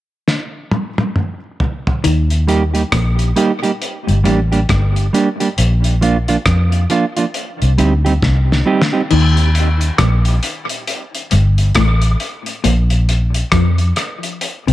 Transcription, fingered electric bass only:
2.06 D#2
2.93 A#1
4.09 G1
4.26 A1
4.70 G1
5.59 A#1
6.47 F2
7.62 C2
7.79 D2
8.23 C2
9.13 D#2
10.00 A#1
11.33 G1
11.76 A1
12.65 A#1
13.53 F2
14.68 C2

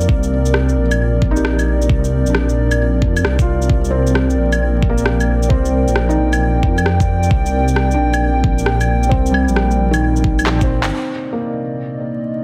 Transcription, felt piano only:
Already playing: F3 A#3
1.31 D#4
1.36 G4
2.30 D4
3.42 F4
3.91 C4
4.89 A#3
5.49 C4
6.09 D#4
7.94 D4
9.09 C4
9.31 G3
9.91 D#3
10.63 C4
11.33 A#3

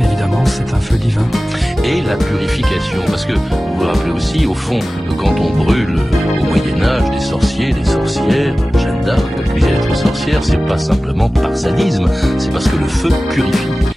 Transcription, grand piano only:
0.04 G#3 D#4 F4 C5
0.32 G3 D#4 F4 C5
0.37 G#3
1.77 G#3 D4 F4 A#4
2.06 G#3 D4 F4 A#4
3.51 D#3 G3 C#4 D#4 A#4
3.80 G3 C#4 D#4 F4
5.26 G#2 B3 D#4 G#4
5.31 C4
6.13 C4 D#4 F4
6.41 C4 D#4 G#4
6.47 A#4
7.00 C#3 C#4 E4 G#4
7.87 C#4 E4 G4
8.15 C#4 D#4 G#4
8.20 E4
8.74 A#2 C#4 F4 A#4
9.61 A#2 G#3 C4 D4 F4 A#4
9.90 G#3 C4 D4 F4 C5
10.49 D#3 A#3 D#4 F#4
10.55 G4
11.35 A#3 D#4 G4
11.64 A#3 D#4 G4
11.80 F4 A#4
12.08 A#4 D#5
12.22 C3 C4 D#4 G4
13.10 C4 D#4 A#4
13.38 C4 D#4 G4

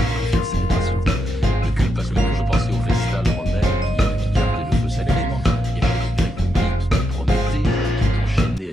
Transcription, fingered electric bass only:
Already playing: A#1
0.54 F1
0.71 F1
1.07 C2
1.43 G#1
1.80 A#1
2.16 G#1
2.53 A#1
2.90 A#1
3.46 F1
3.63 F#1
3.99 G#1
4.72 A#1
5.09 C2
5.46 A#1
5.83 A#1
6.39 F1
6.56 F1
6.92 C2
7.28 G#1
7.65 A#1
8.02 G#1
8.38 A#1

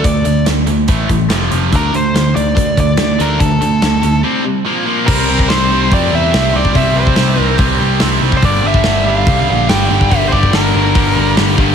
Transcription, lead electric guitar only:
0.05 D5
1.76 A#4
1.95 C5
2.36 D5
2.80 D5
3.21 A#4
3.40 A4
5.06 A#4
5.49 C5
5.94 D5
6.15 E5
6.56 D5
6.76 E5
6.96 C5
7.41 A#4
8.37 C5
8.45 D5
8.67 E5
9.09 F5
9.69 G5
10.11 E5
10.28 C5
10.32 D5
10.55 A#4

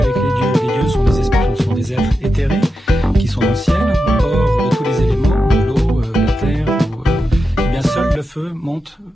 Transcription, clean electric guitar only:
0.15 G3
0.28 muted clean electric guitar stroke
0.41 G3
0.80 E3
1.06 E3
1.19 muted clean electric guitar stroke
1.33 G3
1.71 B3
1.84 muted clean electric guitar stroke
1.98 A3
2.24 G3
2.37 muted clean electric guitar stroke
2.50 G3
2.90 E3
3.15 G3
3.29 muted clean electric guitar stroke
3.41 A3
3.80 B3
3.93 muted clean electric guitar stroke
4.06 A3
4.33 G3
4.46 muted clean electric guitar stroke
4.59 G3
4.97 E3
5.24 G3
5.37 muted clean electric guitar stroke
5.51 A3
5.89 B3
6.03 muted clean electric guitar stroke
6.15 A3
6.42 G3
6.55 muted clean electric guitar stroke
6.67 G3
7.06 E3
7.32 E3
7.45 muted clean electric guitar stroke
7.57 G3
7.97 B3
8.11 muted clean electric guitar stroke

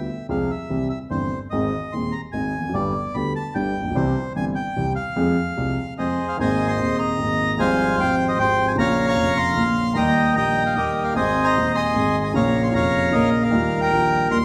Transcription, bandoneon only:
Already playing: E5
0.30 F5
0.51 E5
0.90 E5
1.11 C5
1.50 D#5
1.92 C6
2.12 A#5
2.32 G#5
2.74 D5
3.14 B5
3.36 A5
3.55 G5
3.96 C5
4.36 G#5
4.55 G5
4.96 F5
5.98 G#4 C5 D#5
6.29 F5
6.40 C5 D#5 G#5
6.68 D#5 C6
6.99 D#5 A#5
7.59 C5 F5 G#5
8.00 C5 G5
8.29 D#5
8.39 C5 G5
8.68 G#5
8.78 C#5 F5 A#5
9.08 F5 A#5 C#6
9.37 F5 C6
9.95 D#5 G5 A#5
10.36 D#5 G5 A#5
10.66 F5
10.75 G4 A#4 D#5
11.04 F5
11.15 C5 D#5 G#5
11.44 D#5 A#5
11.75 D#5 G#5 C6
12.24 G#5
12.34 C#5 F5 A#5
12.64 C6
12.74 C#5 F5 A#5
13.13 A#4 D#5
13.42 A#4 F5
13.81 A#4 G5
14.31 C6

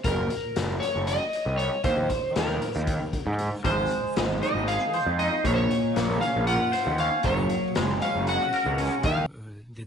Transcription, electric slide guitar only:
0.05 A#4
0.80 C#5
1.08 D#5
1.57 C#5
1.84 C5
2.38 A#4
3.65 C5
4.43 D#5
4.68 F5
5.19 D#5
5.46 C#5
5.54 C5 C#5
6.21 F5
6.47 F#5
7.00 F5
7.25 C#5
8.02 F5
8.29 F#5
9.06 F5

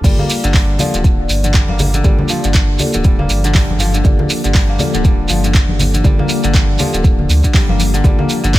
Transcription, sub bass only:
0.04 G1
0.44 G1
0.94 D1
1.29 G1
1.69 G1
2.05 G1
2.44 G1
2.94 D1
3.29 G1
3.69 G1
4.05 G1
4.45 G1
4.94 D1
5.30 G1
5.69 G1
6.04 G1
6.44 G1
6.94 D1
7.29 D2
7.69 G1
8.04 G1
8.44 G1

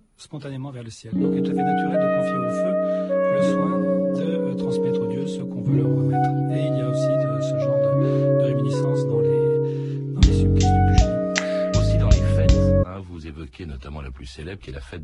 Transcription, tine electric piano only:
1.13 F#3 C#4
1.18 D#4 G#4
1.24 A#4
3.39 F#3 C#4
3.46 D#4 G#4
3.51 C5
3.58 C#5
5.66 C#3 C#4
5.72 D#4 F#4
5.78 A#4
5.85 B4
7.92 C#3 C#4
7.98 D#4 F#4
8.04 G#4
10.18 F#3 C#4
10.24 D#4 G#4
10.30 A#4
12.45 F#3 C#4
12.51 D#4 G#4
12.56 C#5

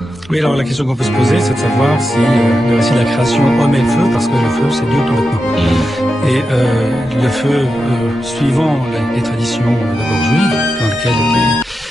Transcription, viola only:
0.46 A#3
1.00 G#3
1.14 C4
1.27 G#3
1.41 C4
1.54 G#3
1.68 C4
1.81 G#3
1.95 C4
2.09 F4
2.24 D4
2.37 F4
2.50 D4
2.64 F4
2.78 D4
2.91 F4
3.05 D4
3.19 F4
3.34 D4
3.48 F4
3.61 D4
3.74 F4
3.89 D4
4.03 F4
4.16 D4
4.29 G4
4.43 D#4
4.58 G4
4.71 D#4
4.85 G4
4.98 D#4
5.12 G4
5.26 D#4
5.40 C4
5.54 D#4
5.67 C4
5.82 D#4
5.95 C4
6.09 D#4
6.22 C4
6.37 D#4
6.51 C4
6.64 D#4
6.79 C4
6.93 D#4
7.07 C4
7.21 D#4
7.35 C4
7.49 D#4
7.64 F4
7.79 D#4
7.93 F4
8.07 D#4
8.22 F4
8.37 D#4
8.51 F4
8.65 D#4
8.79 F4
8.94 D4
9.09 F4
9.22 D4
9.37 F4
9.51 D4
9.66 F4
9.80 D4
10.52 G4

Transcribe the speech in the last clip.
Oui, alors la question qu'on peut se poser, c'est de savoir si euh, le récit de la création omet le feu, parce que le feu, c'est Dieu tout bêtement. Mm. Et euh, le feu, euh, suivant les, traditions d'abord juives, dans lesquelles les,